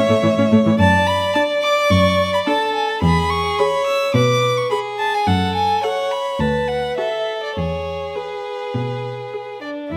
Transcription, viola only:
0.09 A3
0.23 E3
0.38 C#4
0.52 A3
0.66 E3
1.36 D4
2.47 D4
3.60 G#4
4.71 G#4
5.84 A4
6.98 F#4
8.16 G#4
9.34 G#4
9.92 E4

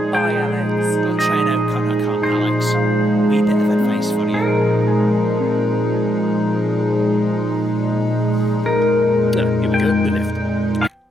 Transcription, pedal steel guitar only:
Already playing: G#5
0.15 G5
1.19 D#5
2.23 C5
4.34 A#4
8.66 A#4
9.74 G5
10.81 F5

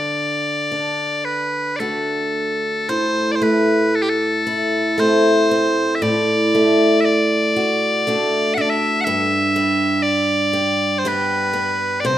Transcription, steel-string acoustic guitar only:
Already playing: D3
0.72 D4
1.80 A3 D4 F#4
2.89 A2
3.42 A3
4.47 E4
4.98 A3 C4 E4
5.51 C4
6.02 A2
6.55 A3
7.56 F#4
8.07 A3 D4 F#4
8.58 D4
9.07 G2
9.56 G3
10.53 G4
11.05 G3 B3 G4
11.53 B3
12.05 C3

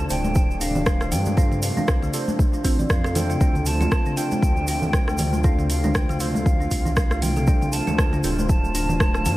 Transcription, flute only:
0.10 G5
0.61 F5
1.12 G5
1.38 F5
1.63 F5
2.90 F5
3.16 G5
3.66 A5
4.17 G5
5.44 F5
5.70 F5
5.95 G5
6.20 F5
6.97 F5
7.22 G5
7.73 A5
8.48 A5

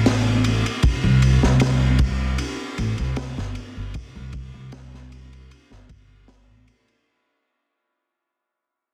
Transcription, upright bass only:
Already playing: A1
1.04 C2
1.43 C2
2.78 A1
2.99 C2
3.38 G1
3.77 G1
4.16 C2
4.54 C2
5.71 G1
5.90 G1
6.49 A1

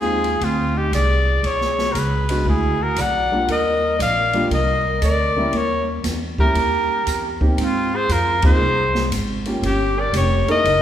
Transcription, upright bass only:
Already playing: D#2
0.41 D2
0.92 C2
1.43 B1
1.94 C#2
2.45 D2
2.97 B1
3.48 D#2
3.99 A#1
4.50 C2
5.02 D2
5.53 D#2
6.04 E2
6.55 D#2
7.07 E2
7.57 G#2
8.09 F2
8.60 C2
9.11 G#1
9.62 G1
10.13 F1
10.47 muted upright bass stroke
10.64 F#1

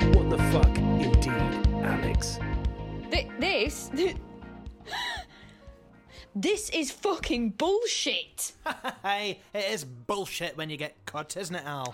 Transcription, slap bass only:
0.01 G#1
0.39 G#1
0.77 G#1
1.14 G#1
1.39 F1
1.65 G#1
2.03 G#1
2.40 G#1
2.78 G#1
3.15 G#1
3.41 A#1
3.66 A#1
4.05 A#1
4.42 A#1
4.80 A#1
5.17 A#1
5.42 G#1
5.67 A#1
6.06 A#1
6.43 A#1
6.82 A#1
7.07 muted slap bass stroke
7.19 F2
7.44 F2

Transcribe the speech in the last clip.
What the fuck, indeed, Alex? Th- this? this is fucking bullshit! hey, it is bullshit when you get caught, isn't it, Al?